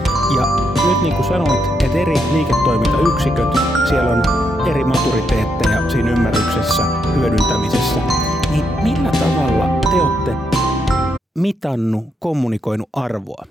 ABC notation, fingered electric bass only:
X:1
M:4/4
L:1/8
Q:1/4=86
K:Ddor
V:1 name="Fingered electric bass" clef=bass
G,,, G,,, G,,, G,,, G,,, F,,, E,,, C,, | D,, D,, D,, D,, D,, C,, B,,, D,, | E,, E,, E,, E,, E,, D,, B,,, D,, | E,, E,, E,, E,, E,, D,, C,, F,,, |]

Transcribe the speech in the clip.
Ja nyt niin kuin sanoit, että eri liiketoimintayksiköt, siellä on eri maturiteetteja siinä ymmärryksessä, hyödyntämisessä, niin millä tavalla te olette mitannut, kommunikoinut arvoa?